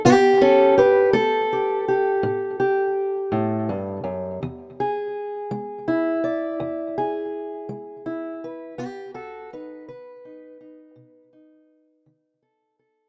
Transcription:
steel-string acoustic guitar
0.05 A2 B3 G4
0.41 C#4 A4
0.78 G4 B4
1.13 A3 A4
1.53 G4
1.88 G4
2.23 A2
2.60 G4
3.32 A2
3.69 G2
4.04 F#2
4.43 E2
4.80 G#4
5.51 G#3
5.88 E4
6.24 D5
6.60 E2
6.98 G#4
7.69 G#3
8.06 E4
8.44 B4
8.78 B2 B3 G4
9.14 F#4 A4
9.53 D#4 B4
9.88 D#3 B4
10.25 D#4
10.61 D#4
10.96 B2
11.33 D#4
12.06 D#3
12.43 A4
12.79 A4

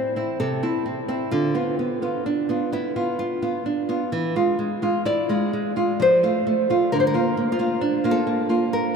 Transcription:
nylon-string guitar
Already playing: C4 C5
0.16 C4 E4
0.40 C3 A4
0.63 C4 E4
0.86 C4
1.08 C4 E4
1.31 D3 F4
1.55 B3 F4
1.79 B3
2.02 B3 F4
2.26 D4
2.49 B3 F4
2.72 B3 E4
2.96 B3 F4
3.19 F4
3.42 B3 F4
3.66 D4
3.89 B3 F4
4.12 E3
4.36 G#3 F4
4.59 G#3
4.82 G#3 F4
5.05 E4 D5
5.29 G#3 F4
5.53 G#3
5.76 G#3 F4
6.00 F3 C5
6.23 A3 F4
6.47 A3
6.70 A3 F4
6.92 D3 A#4
7.00 C5
7.07 A#4
7.14 A#3 F4
7.37 A#3
7.52 F4
7.59 A#3 F4
7.81 D4
8.04 A#3 F4
8.11 A4
8.27 A#3
8.49 A#3 F4
8.73 A#4

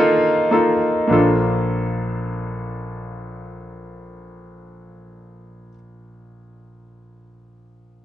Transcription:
grand piano
Already playing: A#2 A#3 D#4 F4 A4 A#4
0.51 A#3 D#4 F4 A4
1.07 A#1 A#3 D4 F4
1.12 A4

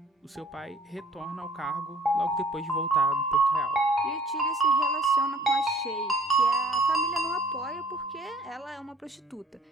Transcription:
synth bell
0.36 G#5
0.57 A#5
0.98 C6
1.20 C#6
1.42 C6
1.63 C#6
2.06 G#5
2.27 A#5
2.70 C6
2.91 C#6
3.12 C6
3.33 C#6
3.55 C6
3.76 G#5
3.97 A#5
4.40 C6
4.61 C#6
4.82 C6
5.04 C#6
5.46 G#5
5.67 A#5
6.10 C6
6.30 C#6
6.52 C6
6.73 C#6
6.95 C6
7.16 C6

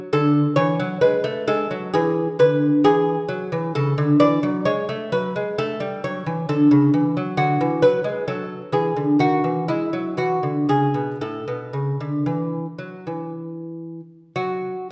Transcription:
lute
0.13 D3 A4
0.56 E3 C#5
0.80 F#3
1.01 G#3 B4
1.24 A3
1.47 G#3 A4
1.71 F#3
1.94 E3 G#4
2.39 D3 B4
2.84 E3 G#4
3.29 F#3
3.52 E3
3.75 C#3 A4
3.98 D3
4.20 E3 D5
4.43 F#3
4.65 G#3 C#5
4.89 A3
5.12 F#3 B4
5.36 G#3
5.58 A3 A4
5.80 G3
6.04 F#3 C#5
6.26 E3
6.49 D3 A4
6.71 C#3
6.94 E3
7.17 F#3
7.37 D3 F#4
7.61 E3
7.82 F#3 B4
8.04 G#3
8.28 F#3 A4
8.72 E3 G#4
8.96 D3
9.19 D#3 F#4
9.44 E3
9.68 G#3 E4
9.93 F#3
10.17 E3 F#4
10.43 D3
10.69 C#3 G#4
10.94 B2
11.21 A2 A4
11.48 B2
11.73 C#3
12.00 D3
12.26 E3
12.79 F#3
13.07 E3
14.36 F#3 F#4

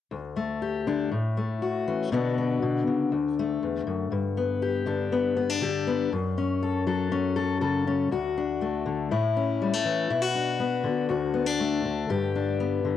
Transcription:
steel-string acoustic guitar
0.11 D2
0.36 A3
0.62 G4
0.87 D3 D4
1.11 A2
1.37 A3
1.62 F#4
1.88 E3 C#4
2.12 B2 D3 B3 D4 F#4
2.38 B3
2.62 B2
2.87 C#3
3.12 D2
3.39 A3
3.63 E2
3.87 F#2
4.12 G2
4.37 B3
4.62 G4
4.86 D3 D4
5.12 B3
5.37 B3
5.50 D4
5.61 D3 G4
5.87 B3
6.12 F#2
6.38 C#4
6.62 A4
6.86 F#3 A4
7.11 C#4
7.36 A4
7.61 C#3 A4
7.87 C#4
8.11 D2 F#4
8.37 D4
8.61 A3
8.86 D3
9.11 A2 E4
9.37 C#4
9.62 G3
9.73 A3
9.85 E3
10.10 B2 E4
10.22 F#4
10.35 D4
10.60 B3
10.84 D3
11.09 D2 F#4
11.34 B3
11.46 D4
11.60 A3
11.84 D3
12.09 G2 G4
12.35 D4
12.60 B3
12.85 D3

